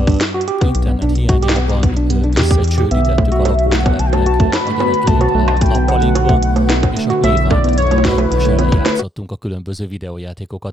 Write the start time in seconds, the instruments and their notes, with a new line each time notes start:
Already playing: analog synth bass B1
0.07 tine electric piano D4, kick, closed hi-hat
0.10 closed hi-hat
0.12 closed hi-hat
0.14 closed hi-hat
0.16 closed hi-hat
0.19 snare, closed hi-hat
0.21 closed hi-hat
0.34 tine electric piano F#4
0.41 closed hi-hat
0.48 tine electric piano G4, closed hi-hat
0.61 tine electric piano B3, kick, closed hi-hat
0.75 analog synth bass B1, closed hi-hat
0.88 tine electric piano B3
1.02 analog synth bass B1, tine electric piano D4, closed hi-hat
1.15 closed hi-hat
1.29 tine electric piano F#4, kick, closed hi-hat
1.42 tine electric piano G4, closed hi-hat
1.49 snare
1.56 tine electric piano B3, closed hi-hat
1.70 closed hi-hat
1.83 tine electric piano B3, kick, closed hi-hat
1.97 tine electric piano D4, closed hi-hat
2.10 tine electric piano B3, closed hi-hat
2.24 tine electric piano D4, closed hi-hat
2.33 closed hi-hat
2.37 analog synth bass E2, tine electric piano G4, snare, closed hi-hat
2.42 closed hi-hat
2.51 tine electric piano G4, kick, closed hi-hat
2.64 closed hi-hat
2.68 closed hi-hat
2.71 closed hi-hat
2.74 closed hi-hat
2.78 tine electric piano G4, closed hi-hat
2.91 analog synth bass B1, analog synth pad D3, tine electric piano B3, soft synth lead E5, closed hi-hat
3.05 analog synth pad A3 F#4, closed hi-hat
3.18 tine electric piano A3, kick, high bongo
3.32 tine electric piano F#4, closed hi-hat
3.45 tine electric piano A3, closed hi-hat, high bongo
3.59 closed hi-hat
3.72 tine electric piano A3, soft synth lead F#5, snare, closed hi-hat
3.86 tine electric piano B3, kick, closed hi-hat, high bongo
3.93 analog synth pad B4
3.99 analog synth bass B1, soft synth lead A5, closed hi-hat
4.06 soft synth lead G5
4.13 tine electric piano A3, soft synth lead A5, closed hi-hat, high bongo
4.26 tine electric piano F#4, closed hi-hat
4.40 tine electric piano A3, kick, closed hi-hat
4.53 soft synth lead B5, snare, closed hi-hat, high bongo
4.67 tine electric piano A3, closed hi-hat
4.80 tine electric piano B3, high bongo
4.94 closed hi-hat
5.07 analog synth bass B1, tine electric piano A3, soft synth lead A5, kick, closed hi-hat
5.21 tine electric piano F#4, closed hi-hat, high bongo
5.34 analog synth bass B1, tine electric piano A3
5.48 closed hi-hat, high bongo
5.57 closed hi-hat
5.61 tine electric piano A3, soft synth lead G5, kick, closed hi-hat
5.66 closed hi-hat
5.75 tine electric piano B3, closed hi-hat
5.88 soft synth lead F#5, closed hi-hat, high bongo
6.02 tine electric piano A3, closed hi-hat
6.15 tine electric piano F#4, closed hi-hat, high bongo
6.29 tine electric piano A3, kick, closed hi-hat
6.43 closed hi-hat
6.56 tine electric piano A3, closed hi-hat, high bongo
6.69 tine electric piano B3, snare, closed hi-hat
6.83 kick, closed hi-hat, high bongo
6.97 tine electric piano A3, closed hi-hat
7.10 tine electric piano F#4, closed hi-hat
7.24 analog synth bass B1, tine electric piano A3, soft synth lead E5, closed hi-hat, high bongo
7.32 analog synth pad E4
7.37 closed hi-hat
7.51 tine electric piano A3, soft synth lead D5, kick, high bongo
7.64 tine electric piano B3, closed hi-hat
7.69 closed hi-hat
7.73 closed hi-hat
7.78 soft synth lead C#5, analog synth pad C#5, closed hi-hat
7.87 closed hi-hat
7.91 tine electric piano A3, closed hi-hat, high bongo
7.98 high bongo
8.05 tine electric piano F#4, soft synth lead B4, kick, snare, closed hi-hat, high bongo
8.11 high bongo
8.18 tine electric piano A3, closed hi-hat, high bongo
8.32 analog synth bass B1, closed hi-hat
8.45 tine electric piano A3, closed hi-hat
8.59 tine electric piano B3, closed hi-hat, high bongo
8.72 kick, closed hi-hat
8.86 tine electric piano A3, snare, closed hi-hat, high bongo
8.99 tine electric piano F#4, closed hi-hat